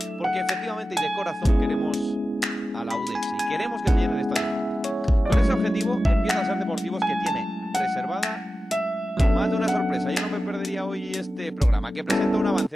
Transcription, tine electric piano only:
0.00 1.40 F#3 medium
0.00 1.41 A3 medium
0.00 1.42 D4 medium
0.00 1.42 E4 medium
0.00 1.43 A4 medium
1.43 3.82 G#3 medium
1.43 3.83 B3 medium
1.43 3.84 C#4 medium
1.47 3.84 E4 medium
1.47 3.85 G#4 medium
2.91 3.13 B5 medium
3.15 3.37 G#5 medium
3.39 3.84 G#5 medium
3.86 5.32 G#3 medium
3.86 5.32 B3 soft
3.86 5.32 C#4 medium
3.86 5.33 E4 soft
3.86 5.33 G#4 medium
3.86 4.33 F#5 medium
4.36 4.81 E5 medium
4.85 5.29 C#5 medium
5.30 9.14 F#3 medium
5.30 9.15 A3 medium
5.30 9.16 C#4 medium
5.34 9.17 G#3 medium
5.34 9.17 E4 medium
9.17 12.05 F#3 medium
9.17 12.05 B3 medium
9.17 12.06 C#4 medium
9.22 12.07 D4 medium
9.22 12.08 A4 medium
12.09 12.67 G3 medium
12.09 12.67 B3 medium
12.09 12.67 C#4 medium
12.09 12.67 E4 medium
12.09 12.67 A4 medium

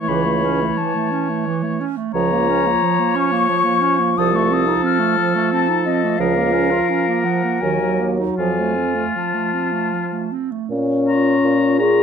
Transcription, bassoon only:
0.09 0.66 C#2 soft
2.14 2.71 C#2 soft
4.19 4.74 C2 medium
6.20 6.76 C#2 medium
7.62 8.25 D#2 soft
8.39 9.04 F2 soft
10.70 11.35 A#2 soft
11.44 12.03 A#2 soft

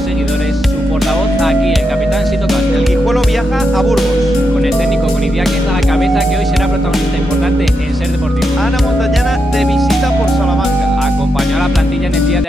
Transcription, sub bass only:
0.00 0.61 A1 medium
0.64 1.35 G1 loud
1.38 1.73 F#1 loud
1.76 2.28 G#1 loud
2.31 2.84 G#1 medium
2.86 3.22 G#1 loud
3.23 4.68 G#1 loud
4.72 5.25 F#1 loud
5.27 5.80 F#1 loud
5.83 6.53 G#1 medium
6.56 7.27 F#1 medium
7.31 7.66 A#1 medium
7.68 8.21 B1 medium
8.23 8.76 B1 loud
8.79 9.14 B1 loud
9.16 10.60 B1 loud
10.64 11.17 G1 medium
11.20 11.77 G1 medium
11.75 12.44 A1 medium

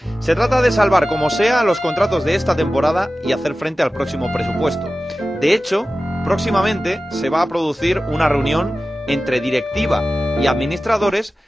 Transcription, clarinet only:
0.35 0.69 D5 medium
0.68 1.02 E5 loud
1.00 1.48 F5 loud
1.49 1.64 E5 loud
1.66 2.02 F5 loud
2.01 2.18 E5 loud
2.16 2.35 D5 medium
2.33 2.67 C5 medium
2.66 3.60 B4 medium
3.91 4.09 C5 medium
4.07 4.22 E5 medium
4.23 4.55 F5 loud
4.54 4.88 E5 loud
4.86 5.18 D5 medium
5.18 5.37 C5 medium
5.35 5.69 B4 medium
5.67 5.83 C5 medium
5.84 6.01 E5 medium
5.99 6.35 F5 medium
6.33 6.51 E5 medium
6.50 7.46 F5 medium
7.79 7.98 C5 medium
7.96 8.13 E5 medium
8.12 8.36 F5 medium
8.36 8.45 F5 medium
8.43 8.68 E5 loud
8.68 8.76 E5 medium
8.75 9.07 D5 medium
9.08 9.23 C5 medium
9.24 9.40 C5 medium
9.38 11.10 D5 loud

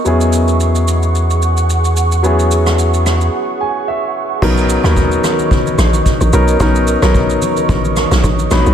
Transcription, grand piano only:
0.05 2.19 F#3 medium
0.05 2.20 B3 medium
0.05 2.20 C#4 medium
0.05 2.20 E4 medium
0.05 2.21 G#4 medium
2.23 4.38 F#3 medium
2.23 4.38 B3 medium
2.23 4.38 C#4 medium
2.23 4.39 E4 medium
2.23 4.39 G#4 medium
3.61 3.86 G#5 medium
3.88 4.39 E5 medium
4.42 4.75 F#3 medium
4.42 4.76 B3 medium
4.42 4.76 C#4 medium
4.42 4.76 D#4 medium
4.42 4.76 A#4 medium
4.84 5.71 F#3 medium
4.84 5.71 B3 medium
4.84 5.71 C#4 medium
4.84 5.71 D#4 medium
4.84 5.72 A#4 loud
6.33 6.55 F#3 medium
6.33 6.56 B3 medium
6.33 6.56 C#4 medium
6.33 6.56 D#4 medium
6.33 6.56 A#4 loud
6.60 6.93 F#3 medium
6.60 6.94 B3 medium
6.60 6.94 C#4 medium
6.60 6.94 D#4 medium
6.60 6.94 A#4 loud
7.02 7.89 F#3 medium
7.02 7.89 B3 medium
7.02 7.90 C#4 medium
7.02 7.90 D#4 medium
7.02 7.90 A#4 loud
8.51 8.73 F#3 medium
8.51 8.74 B3 medium
8.51 8.74 C#4 medium
8.51 8.74 D#4 medium
8.51 8.74 B4 medium

